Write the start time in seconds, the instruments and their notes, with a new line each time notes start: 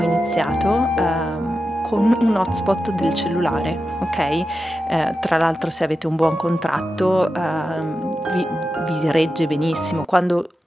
Already playing: flute F5
0.00 grand piano G#3 F4 B4
0.47 grand piano D#2, flute G5
0.96 grand piano A#3 D#4 A#4
1.44 flute G#5
1.96 grand piano A#3 D#4 A#4, flute A#5
2.47 grand piano F2, flute G#5
3.00 grand piano G#3 C#4 C#5
3.49 grand piano D#2 A#3 D#4 A#4
3.55 flute G#5
4.63 flute G5
6.22 grand piano C#5 C#6
6.75 grand piano G#2 D#5 D#6
7.02 grand piano D#3
7.28 grand piano C4
7.52 grand piano D#4
7.77 grand piano G#4, flute G#5
8.02 grand piano C5
8.25 grand piano G#4 G5 G6
8.52 grand piano C5
8.74 grand piano G#4 F5 F6
9.00 grand piano D#4
9.25 grand piano C4
9.50 grand piano D#3
9.73 grand piano G2 D#5 D#6, flute A#5
9.99 grand piano G3